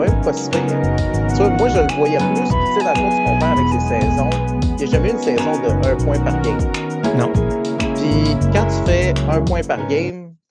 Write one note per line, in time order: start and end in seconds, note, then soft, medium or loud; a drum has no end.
0.00 2.46 C#3 medium
0.06 0.20 G#1 medium
0.06 0.49 F#3 medium
0.06 0.49 B3 medium
0.06 7.00 B3 medium
0.06 0.49 C#4 medium
0.06 0.50 D#4 medium
0.06 2.47 F#4 medium
0.06 2.48 A#4 medium
0.06 0.50 A#4 medium
0.06 kick loud
0.06 shaker medium
0.23 shaker soft
0.37 open hi-hat medium
0.51 2.15 F#3 medium
0.51 2.15 B3 medium
0.51 2.16 C#4 medium
0.51 2.16 D#4 medium
0.51 2.17 A#4 medium
0.51 finger snap medium
0.51 shaker medium
0.68 1.31 D#5 medium
0.68 shaker medium
0.83 1.07 F#1 medium
0.83 shaker soft
0.98 kick medium
0.98 open hi-hat medium
1.14 1.74 G#1 medium
1.14 shaker medium
1.29 1.91 F#5 medium
1.29 shaker medium
1.44 shaker soft
1.59 open hi-hat medium
1.74 1.86 D#2 medium
1.74 kick medium
1.74 shaker medium
1.89 2.52 G#5 loud
1.89 finger snap medium
1.89 shaker soft
2.05 shaker soft
2.18 2.46 F#3 medium
2.18 2.46 B3 medium
2.18 2.46 C#4 medium
2.18 2.46 D#4 medium
2.18 2.47 B4 loud
2.18 open hi-hat medium
2.36 shaker medium
2.49 2.62 E1 medium
2.49 2.91 F#3 medium
2.49 4.90 G#3 medium
2.49 2.92 B3 medium
2.49 2.92 D#4 medium
2.49 2.92 E4 medium
2.49 2.92 F#4 medium
2.49 2.82 B5 loud
2.49 kick loud
2.49 shaker medium
2.66 shaker soft
2.80 3.43 G#5 loud
2.80 open hi-hat medium
2.94 4.88 F#3 medium
2.94 4.88 B3 medium
2.94 4.89 D#4 medium
2.94 4.89 E4 medium
2.94 4.90 G#4 medium
2.94 finger snap medium
2.94 kick medium
2.94 shaker medium
3.11 shaker soft
3.26 3.50 B1 medium
3.26 shaker soft
3.40 3.73 B5 loud
3.40 open hi-hat medium
3.56 3.97 E1 medium
3.56 shaker medium
3.71 4.62 G#5 medium
3.71 shaker medium
3.87 shaker soft
4.01 4.14 E1 loud
4.01 kick medium
4.01 open hi-hat medium
4.17 4.62 B1 medium
4.17 shaker medium
4.32 finger snap medium
4.32 shaker soft
4.48 shaker soft
4.62 4.74 E2 medium
4.62 kick loud
4.62 open hi-hat medium
4.78 shaker medium
4.91 5.05 B1 medium
4.91 7.02 D#3 medium
4.91 5.34 B3 medium
4.91 5.34 C#4 medium
4.91 5.34 D#4 medium
4.91 7.02 F#4 medium
4.91 5.35 F#4 medium
4.91 8.52 A#4 medium
4.91 5.35 A#4 medium
4.91 kick loud
4.91 shaker medium
5.08 shaker soft
5.23 open hi-hat medium
5.36 7.00 B3 medium
5.36 7.00 C#4 medium
5.36 7.01 D#4 medium
5.36 7.01 F#4 medium
5.36 7.02 A#4 medium
5.36 finger snap medium
5.36 shaker medium
5.54 shaker medium
5.68 5.92 F#1 medium
5.68 shaker soft
5.83 kick medium
5.83 open hi-hat medium
5.99 6.59 B1 medium
5.99 shaker medium
6.14 shaker medium
6.30 shaker soft
6.44 open hi-hat medium
6.59 6.71 F#1 medium
6.59 kick medium
6.59 shaker medium
6.74 finger snap medium
6.74 shaker soft
6.90 shaker soft
7.03 8.54 C#3 medium
7.03 8.54 G#3 medium
7.03 7.31 A#3 medium
7.03 7.31 C#4 medium
7.03 9.74 E4 medium
7.03 7.31 E4 medium
7.03 7.31 G#4 medium
7.03 7.32 C#5 loud
7.03 open hi-hat medium
7.20 shaker medium
7.34 7.47 A#1 loud
7.34 7.76 A#3 medium
7.34 7.77 C#4 medium
7.34 7.77 E4 medium
7.34 7.77 G#4 medium
7.34 7.77 A#4 medium
7.34 kick loud
7.34 shaker soft
7.51 shaker soft
7.65 open hi-hat medium
7.78 8.53 A#3 medium
7.78 8.54 C#4 medium
7.78 8.54 E4 medium
7.78 8.54 G#4 medium
7.78 8.55 A#4 medium
7.78 finger snap medium
7.78 kick medium
7.78 shaker medium
7.96 shaker medium
8.11 8.35 G#1 medium
8.11 shaker soft
8.25 open hi-hat medium
8.41 8.81 F#1 medium
8.41 shaker medium
8.54 9.76 C#3 medium
8.54 9.76 F#3 medium
8.54 9.46 G#3 medium
8.54 9.76 A#3 medium
8.54 9.46 C#4 medium
8.54 9.47 E4 medium
8.54 9.47 F#4 medium
8.54 9.48 A#4 loud
8.54 shaker soft
8.72 shaker soft
8.86 8.98 F#1 loud
8.86 kick medium
8.86 open hi-hat medium
9.02 9.47 C#2 medium
9.02 shaker medium
9.16 finger snap medium
9.16 shaker soft
9.32 shaker soft
9.47 9.59 F#2 medium
9.47 kick loud
9.47 open hi-hat medium
9.63 shaker medium
9.75 10.10 G#2 medium
9.75 10.10 C#3 medium
9.75 10.10 G#3 medium
9.75 10.10 B3 medium
9.75 10.10 C#4 medium
9.75 10.10 D#4 medium
9.75 10.10 F#4 medium
9.75 10.10 A#4 medium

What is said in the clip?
même pas si pire. Tu vois, moi, je le voyais plus, puis tu sais, dans le fond, tu compares avec ses saisons. Il n'y a jamais eu une saison de un point par game. Non. Puis quand tu fais un point par game,